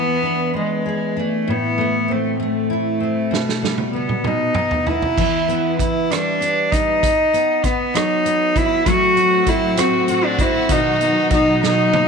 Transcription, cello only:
0.00 0.57 B3 medium
0.57 1.22 G#3 medium
1.20 1.52 A3 medium
1.50 2.13 B3 medium
2.11 2.41 A3 medium
2.43 3.91 A3 medium
3.94 4.28 B3 medium
4.27 4.89 D#4 medium
4.87 5.79 E4 medium
5.80 6.12 E4 medium
6.11 6.73 D4 medium
6.72 7.66 D#4 medium
7.65 7.97 B3 medium
7.95 8.58 D#4 medium
8.56 8.89 E4 medium
8.88 9.50 F#4 loud
9.48 9.79 E4 loud
9.78 10.09 F#4 medium
10.09 10.26 F#4 medium
10.25 10.42 D4 medium
10.41 10.72 E4 medium
10.71 11.32 D#4 medium
11.34 11.62 D#4 medium
11.64 12.08 D#4 medium

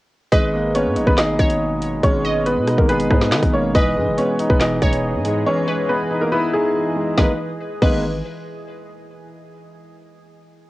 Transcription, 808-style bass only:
0.32 0.87 G#1 loud
0.86 0.98 G#2 loud
0.96 1.06 G#1 loud
1.07 1.38 G#1 loud
1.39 2.01 G#1 loud
2.03 2.58 G#1 loud
2.57 2.77 B2 loud
2.78 3.09 G#1 loud
3.11 3.33 G#2 loud
3.32 3.42 D#3 loud
3.43 3.74 G#1 loud
3.75 3.98 E1 loud
3.96 4.08 G#2 loud
4.07 4.17 E1 loud
4.50 4.81 E1 loud
4.82 5.16 E1 loud
5.14 5.45 G#2 loud
7.18 7.30 G#1 loud
7.82 8.22 G#1 loud

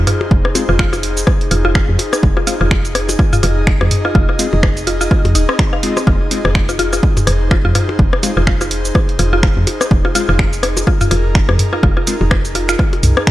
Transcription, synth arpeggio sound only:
0.07 0.11 F4 medium
0.69 0.73 F4 medium
0.79 0.85 F4 loud
0.93 0.96 F4 medium
1.51 1.57 F4 medium
1.65 1.69 F4 loud
1.75 1.79 F4 medium
2.37 2.41 F4 medium
2.47 2.53 F4 loud
2.61 2.64 F4 medium
3.19 3.25 F4 medium
3.33 3.37 F4 loud
3.43 3.47 F4 medium
4.05 4.09 F4 medium
4.15 4.21 F4 loud
4.29 4.31 F4 medium
4.87 4.93 F4 medium
5.01 5.05 F4 loud
5.11 5.15 F4 medium
5.35 5.44 D#4 medium
5.49 5.53 C4 loud
5.73 5.77 F5 medium
5.97 6.00 C4 medium
6.07 6.11 F4 medium
6.69 6.73 F4 medium
6.79 6.85 F4 loud
6.93 6.96 F4 medium
7.51 7.57 F4 medium
7.65 7.69 F4 loud
7.75 7.79 F4 medium
8.37 8.41 F4 medium
8.47 8.53 F4 loud
8.61 8.64 F4 medium
9.19 9.25 F4 medium
9.33 9.37 F4 loud
9.43 9.47 F4 medium
10.05 10.09 F4 medium
10.15 10.21 F4 loud
10.29 10.32 F4 medium
10.87 10.93 F4 medium
11.01 11.05 F4 loud
11.11 11.15 F4 medium
11.73 11.77 F4 medium
11.83 11.89 F4 loud
11.97 12.00 F4 medium
12.55 12.61 F4 medium
12.69 12.73 F4 loud
12.79 12.83 F4 medium

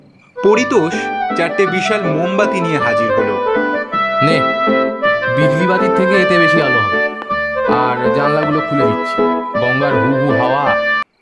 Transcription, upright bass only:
0.57 1.05 G1 medium
1.68 2.16 C2 medium
2.80 3.29 G1 medium
3.93 4.42 C2 medium
5.05 5.54 A1 medium
6.17 6.66 D2 medium
7.30 7.79 D2 medium
8.43 8.92 E2 medium
9.55 10.03 E2 medium
10.66 11.03 D2 medium

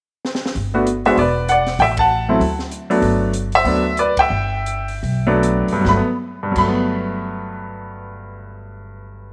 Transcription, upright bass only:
0.55 1.14 G1 medium
1.17 1.76 E1 medium
1.79 2.37 A1 medium
2.40 2.99 D2 medium
3.02 3.61 G1 medium
3.65 4.27 D2 medium
4.30 4.99 G1 medium
5.03 5.63 B1 medium
5.67 muted upright bass stroke soft
5.85 5.99 G1 medium
6.55 9.33 G1 medium

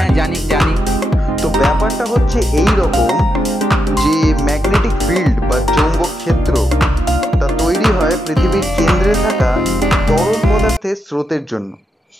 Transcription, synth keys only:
0.09 0.35 G#3 medium
0.09 0.35 C4 medium
0.09 0.35 D#4 medium
0.09 0.35 G4 loud
0.51 0.84 G#3 medium
0.51 0.84 C4 medium
0.51 0.84 D#4 medium
0.51 0.84 G4 medium
0.87 1.12 G#3 medium
0.87 1.12 C4 medium
0.87 1.12 D#4 medium
0.87 1.12 G4 medium
1.28 1.49 G#3 medium
1.28 1.49 C4 medium
1.28 1.49 D#4 medium
1.28 1.49 F4 medium
1.54 1.75 G#3 medium
1.54 1.75 C4 medium
1.54 1.75 D#4 medium
1.54 1.75 G4 loud
1.80 1.94 G#3 medium
1.80 1.94 C4 medium
1.80 1.94 D#4 medium
1.80 1.94 G4 medium
2.16 2.42 G#3 medium
2.16 2.42 C4 medium
2.16 2.42 D4 medium
2.16 2.42 G4 loud
2.58 2.91 G#3 medium
2.58 2.91 C4 medium
2.58 2.91 D4 medium
2.58 2.91 G4 medium
2.93 3.19 G#3 medium
2.93 3.19 C4 medium
2.93 3.19 D4 medium
2.93 3.19 G4 medium
3.35 3.56 G#3 medium
3.35 3.56 C4 medium
3.35 3.56 D4 medium
3.35 3.56 F4 medium
3.61 3.82 G#3 medium
3.61 3.82 C4 medium
3.61 3.82 D4 medium
3.61 3.82 G4 loud
3.87 4.01 G#3 medium
3.87 4.01 C4 medium
3.87 4.01 D4 medium
3.87 4.01 G4 medium
4.23 4.48 A#3 medium
4.23 4.48 D4 medium
4.23 4.48 F4 medium
4.23 4.48 G4 loud
4.64 4.98 A#3 medium
4.64 4.98 D4 medium
4.64 4.98 F4 medium
4.64 4.98 G4 medium
5.00 5.26 A#3 medium
5.00 5.26 D4 medium
5.00 5.26 F4 medium
5.00 5.26 G4 medium
5.42 5.63 A#3 medium
5.42 5.63 D4 medium
5.42 5.63 F4 medium
5.42 5.63 G4 medium
5.68 5.89 A#3 medium
5.68 5.89 D4 medium
5.68 5.89 F4 medium
5.68 5.89 G4 loud
5.94 6.08 A#3 medium
5.94 6.08 D4 medium
5.94 6.08 F4 medium
5.94 6.08 G4 medium
6.30 6.55 A#3 medium
6.30 6.55 D4 medium
6.30 6.55 D#4 medium
6.30 6.55 F4 loud
6.71 7.05 A#3 medium
6.71 7.05 D4 medium
6.71 7.05 D#4 medium
6.71 7.05 F4 medium
7.07 7.33 A#3 medium
7.07 7.33 D4 medium
7.07 7.33 D#4 medium
7.07 7.33 F4 medium
7.49 7.70 A#3 medium
7.49 7.70 D4 medium
7.49 7.70 D#4 medium
7.49 7.70 F4 medium
7.75 7.97 A#3 medium
7.75 7.97 D4 medium
7.75 7.97 D#4 medium
7.75 7.97 G4 medium
8.01 8.14 A#3 medium
8.01 8.14 D4 medium
8.01 8.14 D#4 medium
8.01 8.14 F4 loud
8.37 8.62 G#3 medium
8.37 8.62 C4 medium
8.37 8.62 D#4 medium
8.37 8.62 G4 loud
8.78 9.12 D#3 medium
8.78 9.12 G#3 medium
8.78 9.12 C4 medium
8.78 9.12 G4 medium
9.14 9.40 G#3 medium
9.14 9.40 C4 medium
9.14 9.40 D#4 medium
9.14 9.40 G4 medium
9.56 9.77 G#3 medium
9.56 9.77 C4 medium
9.56 9.77 D#4 medium
9.56 9.77 F4 medium
9.82 10.03 G#3 medium
9.82 10.03 C4 medium
9.82 10.03 D#4 medium
9.82 10.03 G4 loud
10.07 10.21 G#3 medium
10.07 10.21 C4 medium
10.07 10.21 D#4 medium
10.07 10.21 G4 medium
10.43 10.69 G#3 medium
10.43 10.69 C4 medium
10.43 10.69 D4 medium
10.43 10.69 G4 loud

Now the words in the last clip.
জানি জানি। তো ব্যাপারটা হচ্ছে এই রকম যে ম্যাগনেটিক ফিল্ড বা চৌম্বক ক্ষেত্র তা তৈরি হয় পৃথিবীর কেন্দ্রে থাকা তরল পদার্থের স্রোতের জন্য।